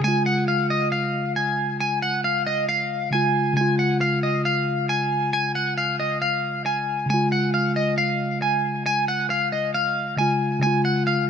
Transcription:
0.00 C#3 G#3
0.04 F4 G#5
0.26 F#5
0.48 F5
0.70 D#5
0.92 F5
1.36 G#5
1.80 G#5
2.02 F#5
2.24 F5
2.47 D#5
2.69 F5
3.11 C#3 G#3 F4 G#5
3.53 C#3 G#3 G#5
3.61 F4
3.79 F#5
4.01 F5
4.23 D#5
4.45 F5
4.89 G#5
5.33 G#5
5.55 F#5
5.78 F5
6.00 D#5
6.22 F5
6.66 G#5
7.06 C#3 G#3
7.10 F4 G#5
7.32 F#5
7.54 F5
7.76 D#5
7.98 F5
8.42 G#5
8.86 G#5
9.08 F#5
9.30 F5
9.52 D#5
9.74 F5
10.17 C#3 G#3 F4 G#5
10.59 C#3 G#5
10.63 G#3 F4
10.85 F#5
11.07 F5

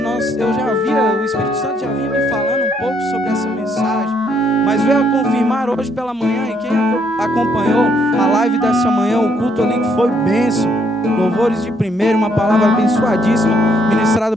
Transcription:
Already playing: D2 D5
0.18 C#5
0.39 A3 D4 F#4 B4
0.66 A4
0.87 A3 D4 F#4 A4
1.34 C#2 G#3 C#4 F#4 G#4
1.61 F#4
1.81 C#2 G#3 C#4 F4 G#4
2.11 C#5
2.30 G#3 C#4 F4 C#5
2.72 G#5
2.79 F#2 F#5
3.27 A3 C#4 F#4
3.56 G#3
3.76 A3 C#4 F#4
4.27 A1 C#4
4.75 A3 C#4 E4
5.23 A3 B3 C#4 E4
5.49 A3
5.74 E2
6.21 A3 C#4 E4
6.45 G#3
6.68 A3 C#4 E4
6.94 E4
7.17 E1
7.65 A3 B3 D4 E4
8.12 A3 B3 C#4 E4
8.60 E1 B3
9.09 G#2 G#3 B3 E4
9.35 F#2 A3
9.58 G#2 G#3 B3 E4
10.07 A1 A2 C#4
10.55 A2 A3 C#4 E4
11.04 E2 A3 B3 C#4 E4
11.29 E2 A3
11.53 E2
12.01 A3 C#4 E4
12.26 E2 G#3
12.49 E2 A3 C#4 E4
12.73 G#2 B3
12.96 A1 E2 A3
13.44 A3 C#4 E4
13.92 A3 C#4 E4

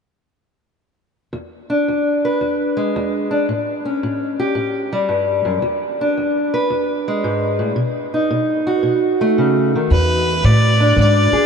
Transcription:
1.33 E2
1.70 D4
1.88 E2
2.25 B4
2.41 E2
2.77 G#3
2.96 E2
3.31 D4
3.49 A2
3.85 C#4
4.03 A2
4.40 G4
4.55 A2
4.93 G3
5.09 G2
5.45 F#2
5.62 E2
6.01 D4
6.17 E2
6.54 B4
6.70 E2
7.08 G#3
7.24 G#2
7.59 A2
7.76 B2
8.14 D#4
8.31 B2
8.67 F#4
8.83 B2
9.21 A3
9.38 C#3
9.76 D#3
9.90 E2 B4
10.43 E2 A2 D5
10.80 D4
10.96 E2 G#2
11.00 D5
11.32 G#4, muted upright bass stroke

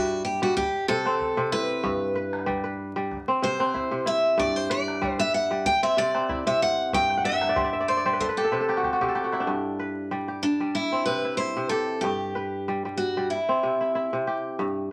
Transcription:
Already playing: G2 G3 E4 F#4 G4 A4 B4
0.25 G4
0.42 G3 F#4
0.57 G4, calabash thump, calabash click
0.88 C3 A4
1.05 C4, calabash click
1.20 calabash thump, calabash click
1.37 C3
1.52 E4 B4
1.83 G2, calabash thump
2.15 B4
2.33 calabash click
2.46 G3, calabash thump, calabash click
2.64 B4
2.96 G3
3.11 calabash thump, calabash click
3.28 C4
3.42 C3 C5
3.60 C4, calabash click
3.74 E4, calabash thump, calabash click
3.91 C3
4.06 E4 E5
4.38 G2 D5, calabash thump
4.56 C5
4.70 B4 D5
4.88 calabash click
5.02 G3, calabash thump, calabash click
5.19 B4 E5
5.34 F#5
5.51 G3
5.65 G5, calabash thump, calabash click
5.83 C4 E5
5.97 C3 D5
6.15 C4, calabash click
6.29 E4, calabash thump, calabash click
6.47 C3 E5
6.62 F#5
6.93 G2 G5, calabash thump
7.10 G5, calabash click
7.17 F#5
7.24 E5
7.33 F#5
7.41 E5, calabash click
7.49 D5
7.56 G3 C5, calabash thump
7.64 D5
7.73 E5
7.80 D5
7.88 C5 D5, calabash click
7.97 D5
8.06 G3 C5
8.13 B4
8.19 A4 C5, calabash thump
8.29 B4
8.37 G4 A4
8.44 A4
8.52 C3 B4
8.61 A4
8.69 G4, calabash click
8.77 F#4
8.83 G4, calabash thump, calabash click
8.93 F#4
9.01 C3 G4, calabash thump
9.08 A4
9.15 G4, calabash click
9.24 F#4
9.32 E4, calabash click
9.40 D4
9.47 G2
9.79 B4
10.11 G3
10.28 G4
10.43 D4
10.60 G3
10.75 E4
10.92 C4
11.06 C3 B4
11.25 E4
11.37 E4 C5
11.57 C3
11.69 G4 A4
12.01 G2 G4
12.35 B4
12.68 G3
12.85 G3
12.97 F#4
13.17 G3
13.30 E4
13.49 C4
13.63 C3
13.81 E4
13.95 E4
14.13 C3
14.27 G4
14.59 G2

